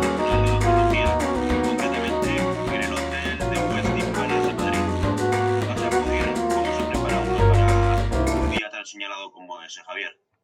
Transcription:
Already playing: D#2 C#4 F#4
0.02 A#3 B3 G#4, high bongo, high conga, low conga, high timbale, long guiro, claves, maracas
0.17 D#4 F#4, high conga, maracas
0.31 G#1 A#3 B3 F#4, high bongo, low bongo, high conga, high timbale, short guiro, maracas
0.46 high bongo, high timbale, short guiro, maracas
0.61 A#3 B3 F4 F#4 G#4, high bongo, high conga, high timbale, long guiro, claves, maracas
0.75 high bongo, high conga, high timbale, maracas
0.90 D#4 F#4, high bongo, high conga, high timbale, short guiro, maracas
1.04 D#2 A#3 B3 F#4, high conga, short guiro, maracas
1.19 A#3 B3 C#4 F#4, high bongo, high conga, high timbale, long guiro, claves, maracas
1.35 C#2 B3 D#4, high bongo, high conga, maracas
1.49 D#2 A#3 B3 F#4, high bongo, low bongo, high conga, high timbale, low timbale, short guiro, claves, maracas
1.64 high bongo, high conga, short guiro, maracas
1.78 F#3 C#4 F4 F#4, high bongo, high timbale, long guiro, maracas
1.93 A#3 C#4, high bongo, high conga, high timbale, claves, maracas
2.08 D#4 F#4, high bongo, high conga, short guiro, maracas
2.22 A#1 F#3 C#4 D#4 F#4, high bongo, high conga, short guiro, maracas
2.37 F#3 C#4 F#4, high bongo, high conga, low conga, high timbale, long guiro, claves, maracas
2.52 D#4 F#4, high conga, maracas
2.66 D#2 F#3 C#4 F4 F#4, high bongo, low bongo, high conga, high timbale, short guiro, maracas
2.81 high bongo, high conga, high timbale, short guiro, maracas
2.95 F#3 C#4 F4, high bongo, high conga, high timbale, long guiro, claves, maracas
3.11 high bongo, high conga, high timbale, maracas
3.25 high bongo, high conga, high timbale, short guiro, maracas
3.40 A#1 F#3 C#4 F4, high conga, short guiro, maracas
3.54 F#3 C#4 F4, high bongo, high conga, high timbale, long guiro, claves, maracas
3.69 G#1, high bongo, high conga, low timbale, maracas
3.84 A#1 F#3 C#4 F4, high bongo, low bongo, high conga, low timbale, short guiro, claves, maracas
3.99 high bongo, high conga, low timbale, short guiro, maracas
4.13 G#3 B3 D4 G#4 B4, high bongo, high conga, high timbale, long guiro, maracas
4.29 F#4 A#4, high bongo, high conga, high timbale, claves, maracas
4.44 high bongo, high conga, short guiro, maracas
4.53 E4 F#4
4.57 F2 G#3 B3 D4 F4 G#4, high bongo, high conga, short guiro, maracas
4.72 G#3 B3 D4, high bongo, high conga, low conga, high timbale, long guiro, claves, maracas
4.88 D#4 F#4, high conga, maracas
5.02 G#2 G#3 B3 D4 F4, high bongo, low bongo, high conga, high timbale, low timbale, short guiro, maracas
5.17 F#4 B4, high bongo, high timbale, short guiro, maracas
5.32 A#3 B3 F#4, high bongo, high conga, high timbale, long guiro, claves, maracas
5.47 high bongo, high conga, high timbale, maracas
5.62 D#4 F#4, high bongo, high conga, high timbale, short guiro, maracas
5.76 D#2 A#3 B3 F4 F#4 G#4, high conga, short guiro, maracas
5.91 A#3 B3 F#4 B4, high bongo, high conga, high timbale, long guiro, claves, maracas
6.06 C#2 D#4 F#4, high bongo, high conga, maracas
6.20 D#2 A#3 B3 F#4, high bongo, low bongo, high conga, high timbale, low timbale, short guiro, claves, maracas
6.35 F4 A#4, high bongo, high conga, short guiro, maracas
6.49 F#3 C#4 F4, high bongo, high timbale, long guiro, maracas
6.65 D#4 F#4, high bongo, high conga, high timbale, claves, maracas
6.79 high bongo, high conga, short guiro, maracas
6.93 A#1 F#3 C#4 F4, high bongo, high conga, short guiro, maracas
7.08 F#3 C#4 F4 A#4, high bongo, high conga, low conga, high timbale, long guiro, claves, maracas
7.23 F#4 A#4, high conga, maracas
7.37 G1 F#3 C#4 F4 A#4 C#5, high bongo, low bongo, high conga, high timbale, short guiro, maracas
7.53 F4 A#4, high bongo, high conga, high timbale, short guiro, maracas
7.67 A#3 C#4 F4, high bongo, high conga, high timbale, long guiro, claves, maracas
7.83 high bongo, high conga, high timbale, maracas
7.98 high bongo, high conga, high timbale, short guiro, maracas
8.11 C2 A#3 C#4 E4 F4 G4, high conga, high timbale, short guiro, maracas
8.26 A#3 D4 E4, high bongo, high conga, high timbale, long guiro, claves, maracas
8.37 high bongo
8.41 D2, high conga, low timbale, maracas
8.46 low bongo
8.55 A#3

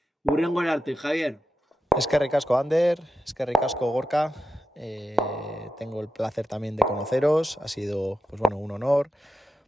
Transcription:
0.29 finger snap
1.71 open hi-hat
1.92 finger snap
3.55 finger snap
4.98 open hi-hat
5.18 finger snap
6.82 finger snap
8.24 open hi-hat
8.45 finger snap

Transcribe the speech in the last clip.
Urrengo el arte, Javier. Es que ricasco, Ander. Es que ricasco, Gorka. Eh, tengo el placer también de conoceros. Ha sido, pues bueno, un honor